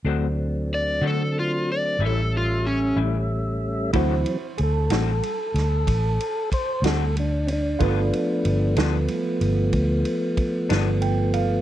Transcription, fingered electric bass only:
X:1
M:12/8
L:1/8
Q:3/8=62
K:G
V:1 name="Fingered electric bass" clef=bass
D,,3 D,3 A,,,3 A,,,3 | D,, z D,, A,,, z D,, A,,, z2 D,,3 | G,,, z G,,, D,, z G,,, D,, z2 G,,,3 |]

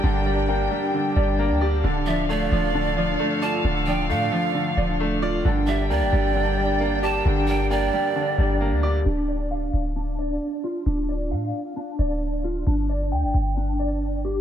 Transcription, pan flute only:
X:1
M:4/4
L:1/8
Q:1/4=133
K:Dm
V:1 name="Pan flute"
z8 | z e d4- d a | z g f4 z2 | z e d4- d a |
z g d4 z2 | z8 | z8 | z8 |]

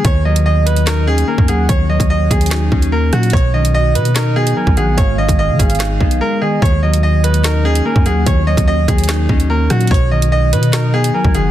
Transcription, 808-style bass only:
X:1
M:4/4
L:1/16
Q:1/4=146
K:Ebm
V:1 name="808-style bass" clef=bass
E,,12 z G,, E,,2 | E,,3 E,,3 E,,4 E,,4 B,,2 | =B,,,6 =B,,6 z B,,, _B,,,2 | A,,,3 A,,,2 E, A,,,4 C,,2 z4 |
E,,12 z G,, E,,2 | E,,3 E,,3 E,,4 E,,4 B,,2 | =B,,,6 =B,,6 z B,,, ^F,,,2 |]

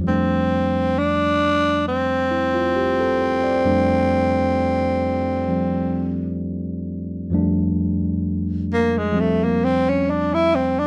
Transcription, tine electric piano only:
X:1
M:4/4
L:1/16
Q:"Swing" 1/4=66
K:F
V:1 name="Tine electric piano"
z8 z2 E F G A c d | z16 | z16 |]
V:2 name="Tine electric piano" clef=bass
[F,,F,G,A,D]16 | [F,,F,G,A,D]8 [F,G,C]8 | [F,,F,G,A,D]8 [F,G,C]8 |]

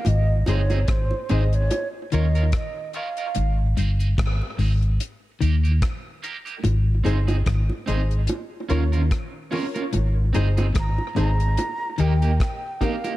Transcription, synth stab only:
X:1
M:4/4
L:1/16
Q:"Swing 16ths" 1/4=73
K:Ab
V:1 name="Synth stab"
z2 [EAc] z3 [EAc] z3 [FBd] z3 [FBd] z | z2 [EAc] z3 [EAc] z3 [EGB] z3 [EGB] z | z2 [EAc] z3 [EAc] z3 [FBd] z3 [FBd] z | z2 [EAc] z3 [EAc] z3 [EGB] z3 [EGB] z |]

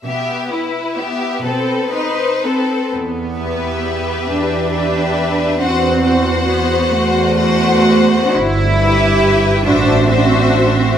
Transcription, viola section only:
X:1
M:6/8
L:1/8
Q:3/8=44
K:Em
V:1 name="Viola section"
B, E B, C ^D C | z G3 G2 | F F3 F2 | z G2 F F2 |]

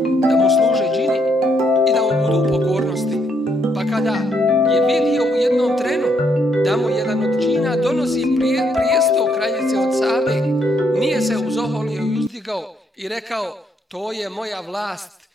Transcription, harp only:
X:1
M:12/8
L:1/8
Q:3/8=117
K:Dmix
V:1 name="Harp"
z e d c3 c2 d e2 c | d8- d2 z2 | z e d B3 B2 c d2 B | A2 B A G A B3 z3 |
z d c e3 d2 c c3 | A2 B A2 z A3 z3 |]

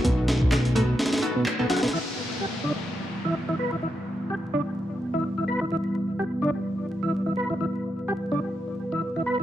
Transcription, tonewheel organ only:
X:1
M:4/4
L:1/16
Q:"Swing 16ths" 1/4=127
K:Em
V:1 name="Tonewheel organ" clef=bass
B,, z3 ^D, z A,, z4 B,, z B,, F, B,, | E, z3 G, z D, z4 E, z E, B, E, | E, z3 G, z D, z4 E, z E, B, E, | E, z3 G, z D, z4 E, z E, B, E, |
E, z3 G, z D, z4 E, z E, B, E, |]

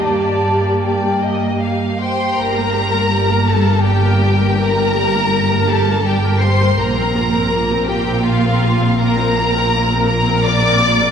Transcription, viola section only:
X:1
M:3/4
L:1/16
Q:1/4=82
K:Gm
V:1 name="Viola section"
[B,G]8- [B,G]3 z | [G,G] [B,B] [G,G] [B,B] [G,G] [B,B] [G,G] [B,B] [G,G] [B,B] [G,G] [B,B] | [G,G] [B,B] [G,G] [B,B] [G,G] [B,B] [G,G] [B,B] [G,G] [B,B] [G,G] [B,B] | [B,F] [CB] [B,F] [CB] [B,F] [CB] [B,F] [CB] [B,F] [CB] [B,F] [CB] |
[B,F] [CB] [B,F] [CB] [B,F] [CB] [B,F] [CB] [B,F] [CB] [B,F] [CB] |]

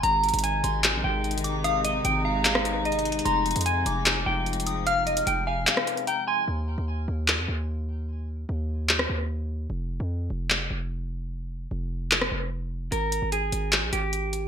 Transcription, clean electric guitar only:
X:1
M:4/4
L:1/8
Q:1/4=149
K:Ablyd
V:1 name="Clean electric guitar"
b2 a3 g3 | f e g f f2 e2 | b2 a3 g3 | f e g f f2 g a |
z8 | z8 | z8 | z8 |
B2 A3 G3 |]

